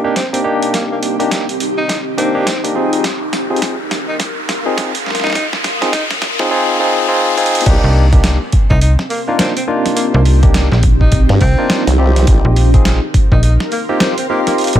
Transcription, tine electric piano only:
0.04 A#3 D4 D#4 G4
0.33 A#3 D4 D#4 G4
0.44 A#3 D4 D#4 G4
1.19 A#3 D4 D#4 G4
2.17 A#3 D4 D#4 G4
2.35 A#3 D4 D#4 G4
2.64 A#3 D4 D#4 G4
2.75 C4 D#4 F4 G#4
3.50 C4 D#4 F4 G#4
4.66 C4 D#4 F4 G#4
5.82 C4 D#4 F4 G#4
6.39 C4 D#4 F4 G#4
6.51 C4 D#4 F4 G#4
6.80 C4 D#4 F4 G#4
7.08 C4 D#4 F4 G#4
7.37 C4 D#4 F4 G#4
7.66 A#3 D4 D#4 G4
8.12 A#3 D4 D#4 G4
9.28 A#3 D4 D#4 F4
9.68 A#3 D4 D#4 F4
10.43 A#3 D4 D#4 G4
11.58 A#3 D4 D#4 F4
11.99 C4 D#4 F4 G4
12.74 C4 D#4 F4 G#4
13.89 C4 D#4 F4 G4
14.30 C4 D#4 F4 G4

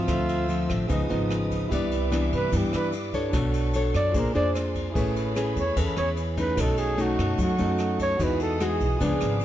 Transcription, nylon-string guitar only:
Already playing: F3 C4
0.08 D3
0.49 F3 C4
0.88 C#3 F3 B3 D#4
1.09 F3 B3 D#4
1.71 C3 E3 B3 D4
2.11 E3 B3 D4
2.52 G2 E3 B3 D4
3.14 D4 A4 C#5
3.34 B3
3.75 D4 A4 C#5
4.15 A#3 D4 G#4 C5
4.35 D4 G#4 C5
4.96 A3 C#4 G#4 B4
5.36 C#4 G#4 B4
5.76 E3 C#4 G#4 B4
6.37 A3 C#4 D#4
6.58 B2
6.98 A3 C#4 D#4
7.38 F#3
7.59 A3 C#4 D#4
8.20 E3 G#3 D#4 F#4
8.61 G#3 D#4 F#4
9.00 C#3 F3 B3 D4

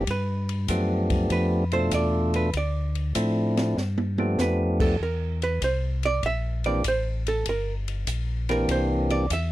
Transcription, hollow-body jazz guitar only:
0.11 B4
1.32 B4
1.73 C5
1.94 D5
2.36 B4
2.57 D5
4.41 B4
4.81 A4
5.03 A#4
5.43 B4
5.64 C5
6.05 D5
6.26 E5
6.66 D5
6.88 C5
7.28 A4
7.49 A#4
8.51 A#4
8.71 C5
9.11 D5
9.33 E5

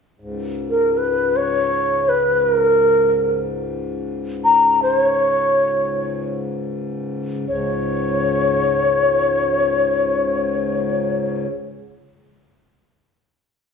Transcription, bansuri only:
0.70 A#4
0.97 B4
1.36 C#5
2.09 B4
2.42 B4
2.54 A#4
4.44 A#5
4.82 C5
4.98 C#5
7.48 C#5

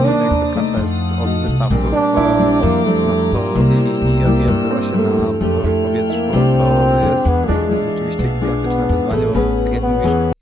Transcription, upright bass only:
0.30 D#2
0.77 F2
1.47 C2
1.70 A#1
2.17 A#1
2.63 F2
3.32 G2
3.55 C2
4.01 C2
4.47 G2
5.18 E2
5.41 F2
5.63 F2
6.33 C2
7.03 F2
7.25 E2
7.49 E2
8.19 B1
8.89 E2
9.11 A1
9.35 A1
10.04 E2

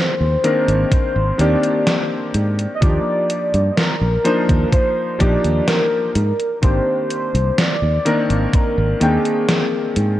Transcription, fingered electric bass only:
0.20 D#2
0.68 G#1
0.92 muted fingered electric bass stroke
1.16 G#1
1.39 D#2
2.35 G#2
2.82 D#2
3.54 G2
4.01 A#1
4.49 D#2
5.20 A#1
5.45 D#2
6.15 G#2
6.63 G#1
7.34 C2
7.82 D#2
8.30 G#1
8.53 muted fingered electric bass stroke
8.78 G#1
9.01 D#2
9.97 G#2

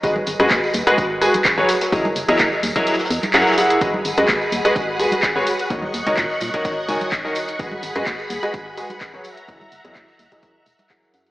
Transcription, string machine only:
3.81 G#4 F#5 B5
5.70 D#5 C#6 F#6
7.59 G#4 F#5 B5
9.25 E5 A#5

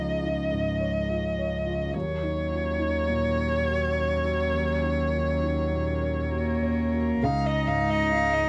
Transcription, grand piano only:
Already playing: C#2 D#4 F4
0.23 D#4
0.52 G#2
0.80 C#5
1.09 F4
1.38 C#5
1.66 F4
1.95 D#2
2.22 D#4
2.52 F4
2.79 D#4
3.08 A#2
3.38 C#5
3.67 F#4
3.96 C#5
4.24 F#4
4.54 D#2
4.83 D#4
5.12 F4
5.42 D#4
5.72 A#2
6.02 C#5
6.32 F#4
6.62 C#5
6.93 F#4
7.23 C#2
7.67 G#2
8.11 D#4

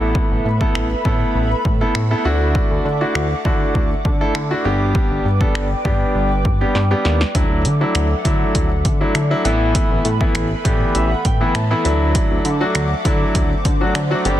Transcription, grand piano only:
Already playing: A3 B3 E4 A4
0.61 A3 B3 E4 A4
1.05 A3 B3 E4 A4
1.81 A3 B3 E4 A4
2.11 A3 B3 E4 A4
2.25 A3 D4 E4 F#4
3.01 A3 D4 E4 F#4
3.45 A3 D4 E4 F#4
4.21 A3 D4 E4 A4
4.51 A3 D4 E4 F#4
4.65 G3 B3 D4 G4
5.41 G3 B3 D4 A4
5.85 G3 B3 D4 G4
6.61 G3 B3 D4 G4
6.91 G3 B3 D4 G4
7.35 F#3 A3 D4 E4
7.81 F#3 A3 D4 E4
8.25 F#3 A3 D4 E4
9.01 F#3 A3 D4 E4
9.31 F#3 A3 D4 E4
9.45 E3 A3 B3 E4
10.21 E3 A3 B3 E4
10.65 E3 A3 B3 G4 D5
10.95 E5
11.11 F#5
11.25 G5
11.41 E3 A3 B3 E4
11.55 A5
11.71 E3 A3 B3 E4 B5
11.85 F#3 A3 D4 E4
12.61 F#3 A3 D4 F#4
13.05 F#3 A3 D4 E4
13.81 F#3 A3 D4 F#4
14.11 F#3 A3 D4 F#4
14.25 G3 B3 D4 G4

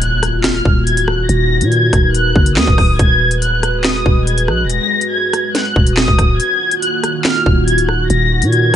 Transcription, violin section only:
0.01 F#6
0.44 F6
0.86 G#6
1.08 F#6
1.29 A#6
1.72 G#6
2.14 F#6
2.57 D#6
3.00 G#6
3.42 F#6
3.84 D#6
4.27 G#6
4.48 F#6
4.70 A#6
5.12 G#6
5.54 F#6
5.98 D#6
6.40 G#6
6.82 F#6
7.25 F6
7.67 G#6
7.89 F#6
8.09 A#6
8.52 G#6

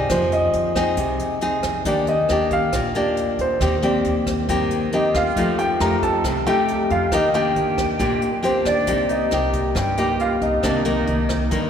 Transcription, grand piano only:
Already playing: D5
0.11 C5
0.33 D#5
1.87 D5
2.09 D#5
2.53 F5
2.97 D5
3.41 C5
3.85 D5
4.94 D#5
5.16 F5
5.59 G5
5.81 A#5
6.03 A5
6.47 G5
6.91 F5
7.13 D#5
7.35 G5
8.45 C5
8.67 D5
9.11 D#5
9.77 G5
10.21 F5
10.42 D#5

